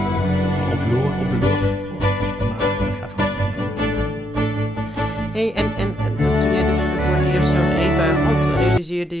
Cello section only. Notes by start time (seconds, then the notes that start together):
Already playing: G2
0.24 F#2
1.43 G2
1.62 G2
2.02 G2
2.21 G2
2.40 G2
2.60 G2
2.79 G2
3.18 G2
3.38 G2
3.57 G2
3.77 A2
3.97 A2
4.36 A2
4.56 A2
4.77 A2
4.97 A2
5.17 A2
5.58 A2
5.78 A2
5.98 A2
6.19 D3
6.58 D3
6.98 D3
7.38 D3
7.77 D3
8.16 D3
8.55 A2